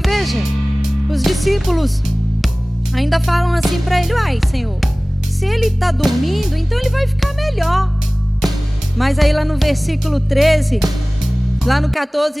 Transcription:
<<
  \new Staff \with { instrumentName = "Fingered electric bass" } { \clef bass \time 6/8 \key bes \minor \tempo 4. = 50 des,4. f,,8 aes,,8 a,,8 | bes,,4. bes,,8 fes,,8 f,,8 | ges,,4. ees,8 ges,,8 g,,8 | aes,,4. aes,,8 ges,,8 g,,8 |
aes,,4. aes,,8 ces,8 c,8 | }
  \new DrumStaff \with { instrumentName = "Drums" } \drummode { \time 6/8 <cymc bd>8 hh8 hh8 <hh sn>8 hh8 hh8 | <hh bd>8 hh8 hh8 <hh sn>8 hh8 <hh bd>8 | <hh bd>8 hh8 hh8 <hh sn>8 hh8 hh8 | <hh bd>8 hh8 hh8 <hh sn>8 hh8 <hh bd>8 |
<hh bd>8 hh8 hh8 <hh sn>8 hh8 hh8 | }
>>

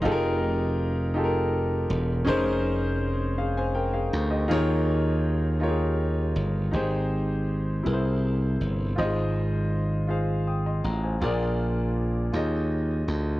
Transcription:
<<
  \new Staff \with { instrumentName = "Grand piano" } { \time 6/8 \key f \minor \tempo 4. = 54 << { r2. | r4. <aes' f''>16 <c'' aes''>16 <bes' g''>16 <aes' f''>8 <g' ees''>16~ | <g' ees''>16 r2 r8. | r2. |
r2 <g'' ees'''>16 <ees'' c'''>16 bes''16 <c'' aes''>16~ | <c'' aes''>16 r2 r8. | } \\ { <ees' f' g' aes' a' bes'>4. <ees' f' g' aes' a' bes'>4. | <des' ees' aes' bes' c''>4. r4. | <ees ees' f' aes' bes' des''>4. <ees' f' g' aes' bes' des''>4. | <aes, ees' g' aes' c''>4. <c e' aes' bes' ces'' c''>4. |
<aes, f' g' aes' c'' ees''>4. <f' aes' c'' f''>4. | <bes, f' aes' bes' d''>4. <ees' f' aes' des'' ees''>4. | } >> }
  \new Staff \with { instrumentName = "Slap bass" } { \clef bass \time 6/8 \key f \minor f,,2~ f,,8 fes,,8 | f,,2~ f,,8 d,8 | ees,2~ ees,8 g,,8 | aes,,4. c,4 g,,8 |
aes,,2~ aes,,8 a,,8 | bes,,4. ees,4 d,8 | }
>>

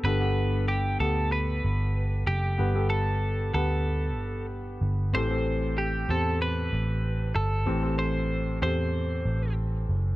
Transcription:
<<
  \new Staff \with { instrumentName = "Clean electric guitar" } { \time 4/4 \key g \major \tempo 4 = 94 b'4 g'8 a'8 b'4. g'8~ | g'8 a'4 a'4. r4 | c''4 g'8 a'8 b'4. a'8~ | a'8 c''4 c''4. r4 | }
  \new Staff \with { instrumentName = "Grand piano" } { \time 4/4 \key g \major <b g' a'>16 <b g' a'>4 r16 <b g' a'>4. r4 | <b g' b'>16 <b g' a'>4 r16 <b g' b'>4. r4 | <c' g' a'>16 <c' g' a'>4 r16 <c' g' a'>4. r4 | <c' g' a'>16 <c' g' a'>4 r16 <c' g' a'>4. r4 | }
  \new Staff \with { instrumentName = "Grand piano" } { \clef bass \time 4/4 \key g \major <g, d>4. r2 r8 | <g, d>4. r2 r8 | <a, e>4. r2 r8 | <a, e>4. r2 r8 | }
  \new Staff \with { instrumentName = "Picked electric bass" } { \clef bass \time 4/4 \key g \major g,,4. d,4 g,,4 fis,,8 | g,,4. d,4 g,,4 g,,8 | a,,4. e,4 a,,4 g,,8 | a,,4. e,4 a,,4 fis,,8 | }
>>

